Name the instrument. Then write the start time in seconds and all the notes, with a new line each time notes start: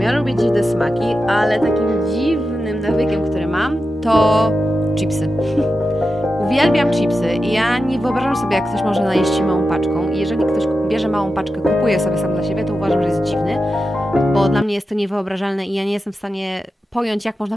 grand piano
Already playing: A#1 A#2 F4 G#4 A#4 D5
0.37 F4 G#4 A#4 D5
0.80 C5 F5
1.00 D5 G#5
1.22 D5 G5
1.43 C5 F5
1.62 D#2 D#3 D#4 G4 A#4 D#5
1.69 G#4
2.88 D#2 D#3 D#4 G4 A#4 D#5
4.13 G#1 G#2 D#4 G#4 B4 D#5
4.22 C5
5.39 G4 C5
5.59 A#4 D#5
5.80 A#4 D#5
6.01 C5 F5
6.23 C5 G5
6.43 D#5 G#5
6.62 A#1 A#2 D4 F4 A#4 D5
8.10 G5 C6
8.31 G#5 D6
8.52 F5 A#5
8.74 D5 G5
8.96 C5 F5
9.15 D#2 D#3 D#4 F#4 A#4 C#5
9.22 G4
10.39 D#4 G4 A#4 C5
10.48 C#5
11.64 G#1 G#2 D#4 G#4 C5 D#5
12.88 D#4 G#4 C5 F5
13.32 C5 G5
13.54 D#5 G#5
13.73 F5 A#5
13.94 G5 C6
14.13 C#2 C#3 F4 G#4 C#5 F5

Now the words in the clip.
Ja lubię dziwne smaki, ale takim dziwnym nawykiem, który mam, to chipsy. Uwielbiam chipsy i ja nie wyobrażam sobie, jak ktoś może najeść się małą paczką. I jeżeli ktoś bierze małą paczkę, kupuje sobie sam dla siebie, to uważam, że jest dziwny, bo dla mnie jest to niewyobrażalne i ja nie jestem w stanie pojąć, jak można